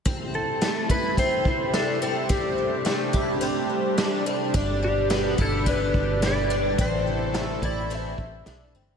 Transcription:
<<
  \new Staff \with { instrumentName = "Electric slide guitar" } { \time 4/4 \key a \minor \tempo 4 = 107 r8 a'4 b'8 c''4 a'8 a'8 | g'2.~ g'8 r8 | r8 g'4 a'8 b'4 d''4 | c''4. d''8 e''4. r8 | }
  \new Staff \with { instrumentName = "Twelve-string acoustic guitar" } { \time 4/4 \key a \minor c'4 a8 e'8 c'4 d'8 c'8 | c'4 a8 e'8 c'4 d'8 c'8 | d'4 b8 e'8 d'4 e'8 d'8 | c'4 a8 e'8 c'4 d'8 c'8 | }
  \new Staff \with { instrumentName = "Analog synth pad" } { \time 4/4 \key a \minor << { <c g a g'>1~ | <c g a g'>1 | <b, d g'>1 | <c e a a'>1 | } \\ { e'1 | d'1~ | d'1 | e'1 | } >> }
  \new Staff \with { instrumentName = "Fingered electric bass" } { \clef bass \time 4/4 \key a \minor r1 | r1 | g,,4. g,,4 g,,4. | a,,4. a,,4 a,,8 b,,8 g,,8 | }
  \new DrumStaff \with { instrumentName = "Drums" } \drummode { \time 4/4 <hh bd>4 <hh sn>8 bd8 <hh bd>8 bd8 <hh sn>4 | <hh bd>4 <hh sn>8 bd8 hh4 <hh sn>4 | <hh bd>4 <hh sn>8 bd8 <hh bd>8 bd8 <hh sn>4 | <hh bd>4 <hh sn>8 bd8 hh8 bd8 <hh sn>4 | }
>>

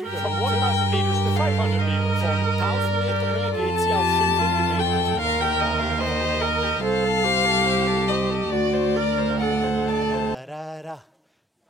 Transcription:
<<
  \new Staff \with { instrumentName = "Violin" } { \time 4/4 \key g \minor \tempo 4 = 70 g''4. f''8 ees''4 d''4 | a''4. g''8 f''16 g''16 ees''16 f''16 ees''4 | f''4. ees''8 d''4 fis''8 a''8 | }
  \new Staff \with { instrumentName = "Violin" } { \time 4/4 \key g \minor g'16 bes'16 g'16 bes'16 g'16 bes'16 g'16 bes'16 g'16 bes'16 g'16 bes'16 g'16 bes'16 g'16 bes'16 | f'16 a'16 f'16 a'16 f'16 a'16 f'16 a'16 bes'16 g'16 bes'16 g'16 bes'16 g'16 bes'16 g'16 | c''16 a'16 c''16 a'16 c''16 a'16 c''16 a'16 d''16 c''16 d''16 c''16 d''16 c''16 d''16 c''16 | }
  \new Staff \with { instrumentName = "Viola" } { \time 4/4 \key g \minor bes'4 g'8 a'8 bes'2 | a'8 g'8 f'8 a'8 bes'4 c''8 bes'8 | a'8 g'4. fis'8 bes'8 a'4 | }
  \new Staff \with { instrumentName = "Cello" } { \clef bass \time 4/4 \key g \minor g,1 | f,2 ees,2 | c,2 d,2 | }
>>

